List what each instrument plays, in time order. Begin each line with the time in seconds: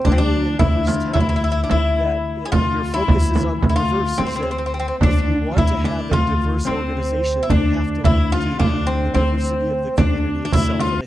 0.05 upright bass D2, bouzouki D4, sitar D4, frame drum
0.12 bouzouki C4
0.18 bouzouki D4, sitar D4
0.59 upright bass D2, bouzouki E4, sitar E4, frame drum
0.87 bouzouki F4, frame drum
1.13 upright bass D2, bouzouki E4, sitar E4, frame drum
1.20 bouzouki E4
1.29 bouzouki E4
1.36 bouzouki E4
1.44 bouzouki E4
1.52 bouzouki E4
1.64 bouzouki D4
1.70 upright bass D2, bouzouki E4, sitar E4, frame drum
2.45 bouzouki G#4
2.52 upright bass D2, bouzouki F4, sitar F4, frame drum
2.94 bouzouki E4, sitar E4
3.08 upright bass D2, frame drum
3.35 frame drum
3.62 upright bass D2, frame drum
3.69 bouzouki E4
3.76 bouzouki F4, sitar F4
4.18 upright bass D2, bouzouki C4, sitar C4, frame drum
4.27 bouzouki C4
4.36 bouzouki C4
4.43 bouzouki C4
4.51 bouzouki C4
4.58 bouzouki C4
4.66 bouzouki C4
4.74 bouzouki C4
4.79 bouzouki C4
4.88 bouzouki C4
5.01 upright bass D2, sitar D4, bouzouki D4, frame drum
5.51 sitar F4
5.57 upright bass D2, sitar E4, bouzouki E4, frame drum
5.84 bouzouki D4, frame drum
6.11 upright bass D2, sitar F4, bouzouki F4, frame drum
6.65 upright bass D2, sitar C4, bouzouki C4, frame drum
7.43 bouzouki E4
7.50 upright bass D2, sitar D4, bouzouki D4, frame drum
8.04 upright bass D2, sitar E4, bouzouki E4, frame drum
8.32 bouzouki F4, sitar F4, frame drum
8.59 upright bass D2, sitar D4, bouzouki D4, frame drum
8.87 bouzouki C4
9.14 upright bass D2, sitar C4, bouzouki C4, frame drum
9.98 upright bass D2, sitar D4, bouzouki D4, frame drum
10.45 bouzouki D4
10.53 upright bass D2, bouzouki E4, sitar E4, frame drum
10.80 bouzouki F4, sitar F4, frame drum